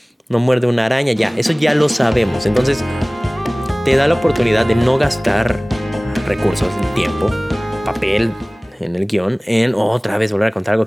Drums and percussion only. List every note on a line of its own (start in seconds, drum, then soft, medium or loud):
1.23 snare medium
1.46 snare medium
1.68 snare medium
1.79 snare medium
1.90 snare medium
2.02 snare medium
2.12 kick loud
2.12 snare loud
2.12 crash medium
2.34 closed hi-hat medium
2.56 finger snap medium
2.56 snare loud
2.56 closed hi-hat medium
2.79 closed hi-hat medium
3.01 kick medium
3.01 snare loud
3.01 closed hi-hat medium
3.24 kick medium
3.24 closed hi-hat medium
3.46 finger snap medium
3.46 snare loud
3.46 closed hi-hat medium
3.69 kick medium
3.69 closed hi-hat medium
3.91 kick loud
3.91 snare loud
3.91 closed hi-hat medium
4.13 closed hi-hat medium
4.36 finger snap medium
4.36 snare loud
4.36 closed hi-hat medium
4.48 closed hi-hat soft
4.59 closed hi-hat medium
4.81 kick medium
4.81 snare loud
4.81 closed hi-hat medium
5.03 kick medium
5.03 closed hi-hat medium
5.25 finger snap medium
5.25 snare loud
5.25 closed hi-hat medium
5.49 kick medium
5.49 closed hi-hat medium
5.71 kick loud
5.71 snare loud
5.71 closed hi-hat medium
5.92 closed hi-hat medium
6.15 finger snap medium
6.15 snare loud
6.15 closed hi-hat medium
6.27 closed hi-hat soft
6.38 closed hi-hat medium
6.61 kick medium
6.61 snare medium
6.61 closed hi-hat medium
6.83 kick medium
6.83 snare soft
6.83 closed hi-hat medium
7.05 finger snap medium
7.05 snare loud
7.05 closed hi-hat medium
7.18 closed hi-hat soft
7.28 kick medium
7.28 closed hi-hat medium
7.50 kick loud
7.50 snare loud
7.50 closed hi-hat medium
7.72 closed hi-hat medium
7.95 finger snap medium
7.95 snare loud
7.95 closed hi-hat medium
8.17 kick medium
8.17 closed hi-hat medium
8.40 kick medium
8.40 snare medium
8.40 closed hi-hat medium
8.62 kick medium
8.62 snare soft
8.62 closed hi-hat medium
8.85 finger snap medium
8.85 snare medium
9.08 snare medium
9.20 snare medium